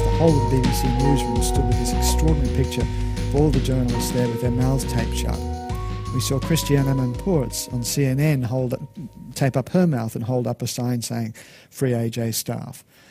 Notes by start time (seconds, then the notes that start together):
Already playing: G#1 A#4 A#5
0.12 snare
0.27 G#1 F#4, ride, tambourine
0.48 tambourine
0.64 G#5, snare, ride, tambourine
0.85 snare
0.96 B3 B4, ride, tambourine
1.00 F#4
1.05 A#5
1.20 ride, tambourine
1.30 G#5
1.35 F#4 F#5, kick, ride, tambourine
1.56 G#1, kick
1.72 F#5, kick, ride, tambourine
1.88 B3
1.92 B1 F#4, snare, tambourine
1.97 A#5
2.07 B4 A#5, ride, tambourine
2.28 kick, ride
2.44 D#2 F#4, snare, tambourine
2.64 ride, tambourine
2.80 G#1, kick, ride, tambourine
3.01 ride
3.17 G#1 B4, snare, ride, tambourine
3.37 kick, tambourine
3.53 F#4, snare, ride, tambourine
3.86 B3, ride, tambourine
3.90 F#4, snare
3.94 A#5
3.99 snare, ride
4.09 snare, ride, tambourine
4.17 snare, ride
4.25 A#4, ride, tambourine
4.45 G#1, kick
4.61 F#4, kick, ride, tambourine
4.78 B1 B3, tambourine
4.82 F#4, snare
4.87 A#5
4.98 snare, open hi-hat, tambourine
5.17 ride
5.34 D#2 B4 F#5, ride, tambourine
5.53 tambourine
5.69 G#1 F#4 C#6, kick, ride, tambourine
5.90 snare
6.05 G#1, ride, tambourine
6.26 tambourine
6.42 C#5 B5, snare, ride, tambourine
6.63 snare
6.74 C#4, ride, tambourine
6.78 D#4 F#4
6.83 B4
6.98 ride, tambourine
7.14 A#5, kick, ride, tambourine
7.34 G#1, kick
7.50 D#5, ride, tambourine
7.54 A#5
7.67 C#4, kick, tambourine
7.71 B1 D#4
7.75 B4
7.86 F#4 D#5, snare, ride, tambourine
8.06 ride
8.22 D#2, snare, ride, tambourine
8.27 D#5
8.43 snare, tambourine
8.58 G#1 C#5, kick, ride, tambourine
8.63 A#5
8.79 ride
8.94 G#1 F#4, snare, ride, tambourine
9.14 kick, tambourine
9.31 snare, ride, tambourine
9.64 C#4, ride, tambourine
9.68 D#4 D#5 B5, snare
9.72 B4
9.87 tambourine
10.03 F#1 F#4, snare, ride, tambourine
10.23 snare, ride
10.39 C#2, snare, ride, tambourine
10.58 C#4 D#4, snare, ride, tambourine
10.62 B4
10.76 C#5, snare, ride, tambourine
10.95 snare, ride
11.12 F#4, snare, ride, tambourine
11.32 G#1, tambourine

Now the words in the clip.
The whole of the BBC newsroom stood with this extraordinary picture of all the journalists there with their mouths taped shut. We saw Christiane Amanpour on CNN hold tape up her mouth and hold up a sign saying "Free AJ staff."